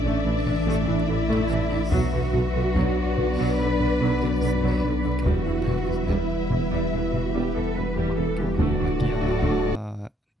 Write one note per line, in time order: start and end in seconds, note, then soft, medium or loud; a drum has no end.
0.00 1.94 A1 medium
0.00 1.92 E3 medium
0.00 1.75 A3 medium
0.00 1.88 A3 medium
0.00 0.25 C#4 medium
0.00 1.75 D4 medium
0.00 1.88 D4 medium
0.00 1.88 D5 medium
0.00 2.75 E5 medium
0.04 0.13 A1 medium
0.04 0.17 A3 medium
0.04 0.24 A3 medium
0.24 0.33 A1 medium
0.24 0.34 E3 medium
0.24 1.08 D4 medium
0.24 0.38 A4 medium
0.46 0.54 A1 medium
0.46 0.54 D3 medium
0.46 0.59 A4 medium
0.46 taiko low-mid soft
0.66 0.74 A1 medium
0.66 0.75 A1 medium
0.66 0.79 A3 medium
0.66 0.86 A3 medium
0.87 0.95 A1 medium
0.87 0.95 E3 medium
0.87 1.00 E4 medium
1.08 1.16 A1 medium
1.08 1.17 A1 medium
1.08 1.17 D3 medium
1.08 1.21 D4 medium
1.08 1.92 E4 loud
1.29 1.37 A1 medium
1.29 1.49 A3 medium
1.29 1.42 A3 medium
1.49 1.57 A1 medium
1.49 1.58 A1 medium
1.49 1.57 E3 medium
1.49 1.62 A4 medium
1.70 1.79 A1 medium
1.70 1.78 D3 medium
1.70 1.83 D4 medium
1.91 2.00 B1 medium
1.91 5.27 B1 medium
1.91 2.11 F#3 medium
1.91 5.26 F#3 medium
1.91 2.04 B3 medium
1.91 5.25 B3 medium
1.91 5.22 B3 medium
1.91 5.21 D4 medium
1.91 5.22 D4 medium
1.91 3.55 F#4 loud
1.91 5.21 B4 medium
1.91 5.24 B4 medium
1.91 taiko loud
2.12 2.20 B1 medium
2.12 2.21 D3 medium
2.12 2.25 B4 medium
2.33 2.41 B1 medium
2.33 2.42 B1 medium
2.33 2.41 D3 medium
2.33 2.46 F#4 medium
2.33 taiko low-mid medium
2.53 2.62 B1 medium
2.53 2.63 D3 medium
2.53 2.66 B4 medium
2.75 2.83 B1 medium
2.75 2.95 F#3 medium
2.75 2.87 B3 medium
2.75 5.26 D5 medium
2.75 taiko medium
3.16 3.25 B1 medium
3.16 3.26 B1 medium
3.16 3.25 D3 medium
3.16 3.29 B4 medium
3.16 taiko low-mid medium
3.37 3.46 B1 medium
3.37 3.57 F#3 medium
3.37 3.50 B3 medium
3.58 3.67 B1 medium
3.58 3.66 D3 medium
3.58 3.71 B4 medium
3.58 4.40 B4 loud
3.79 3.87 B1 medium
3.79 3.87 D3 medium
3.79 3.92 B4 medium
3.79 taiko low-mid soft
4.00 4.08 B1 medium
4.00 4.09 B1 medium
4.00 4.19 F#3 medium
4.00 4.13 B3 medium
4.21 4.29 B1 medium
4.21 4.29 D3 medium
4.21 4.34 F#4 medium
4.41 4.50 B1 medium
4.41 4.51 B1 medium
4.41 4.50 D3 medium
4.41 4.54 D4 medium
4.41 4.68 B4 medium
4.63 4.71 B1 medium
4.63 4.82 F#3 medium
4.63 4.75 B3 medium
4.69 4.96 B4 medium
4.83 4.91 B1 medium
4.83 4.92 B1 medium
4.83 4.92 D3 medium
4.83 4.96 B4 medium
4.97 5.25 B4 medium
5.04 5.12 B1 soft
5.04 5.12 D3 medium
5.04 5.17 D4 medium
5.25 5.34 E1 medium
5.25 8.61 E1 medium
5.25 5.34 E2 medium
5.25 5.38 E3 medium
5.25 8.23 G3 medium
5.25 5.45 G3 medium
5.25 8.59 G3 medium
5.25 8.23 B3 medium
5.25 8.55 B3 medium
5.25 8.59 E4 medium
5.25 6.09 F#4 medium
5.25 8.54 B4 medium
5.25 8.35 B4 medium
5.25 8.39 E5 medium
5.25 taiko medium
5.46 5.55 E2 soft
5.46 5.54 E3 soft
5.46 5.59 E4 medium
5.67 5.75 E1 soft
5.67 5.76 E2 soft
5.67 5.75 E3 soft
5.67 5.79 B3 medium
5.67 taiko low-mid medium
5.88 5.96 E2 soft
5.88 5.96 E3 soft
5.88 6.00 E4 medium
6.08 6.17 E1 medium
6.08 6.18 E2 medium
6.08 6.21 E3 loud
6.08 6.28 G3 medium
6.08 7.13 E4 medium
6.08 taiko medium
6.50 6.59 E1 soft
6.50 6.59 E2 soft
6.50 6.59 E3 soft
6.50 6.63 E4 medium
6.50 taiko low-mid medium
6.71 6.81 E2 medium
6.71 6.83 E3 medium
6.71 6.91 G3 medium
6.92 7.00 E1 soft
6.92 7.01 E2 soft
6.92 7.00 E3 medium
6.92 7.04 E4 medium
7.12 7.22 E2 soft
7.12 7.21 E3 soft
7.12 7.25 E4 medium
7.12 7.34 F#4 medium
7.12 taiko low-mid soft
7.33 7.42 E1 medium
7.33 7.43 E2 medium
7.33 7.46 E3 medium
7.33 7.53 G3 medium
7.33 7.54 G4 medium
7.54 7.63 E2 soft
7.54 7.63 E3 soft
7.54 7.67 B3 medium
7.54 7.76 A4 medium
7.75 7.84 E1 soft
7.75 7.85 E2 soft
7.75 7.84 E3 soft
7.75 7.88 G3 medium
7.75 7.96 B4 medium
7.96 8.05 E2 medium
7.96 8.09 E3 medium
7.96 8.16 G3 medium
7.96 8.17 G4 medium
8.17 8.25 E1 soft
8.17 8.27 E2 soft
8.17 8.25 E3 soft
8.17 8.30 E4 medium
8.17 8.38 A4 medium
8.38 8.47 E2 soft
8.38 8.47 E3 medium
8.38 8.50 G3 medium
8.38 8.59 G4 medium
8.58 9.75 D1 medium
8.58 8.66 D2 medium
8.58 8.67 D2 medium
8.58 8.71 D3 medium
8.58 9.75 F#3 medium
8.58 9.75 A3 medium
8.58 8.78 A3 medium
8.58 9.75 D4 medium
8.58 9.75 F#4 loud
8.58 9.75 D5 medium
8.58 9.75 A5 medium
8.58 taiko loud
8.80 8.88 D2 medium
8.80 8.88 F#3 soft
8.80 8.92 D4 medium
9.00 9.09 D2 medium
9.00 9.08 D2 medium
9.00 9.08 D3 soft
9.00 9.13 A3 medium
9.00 taiko low-mid medium
9.21 9.30 D2 medium
9.21 9.29 F#3 medium
9.21 9.34 D4 medium
9.42 9.50 D2 medium
9.42 9.51 D2 medium
9.42 9.54 D3 loud
9.42 9.62 A3 medium
9.42 taiko medium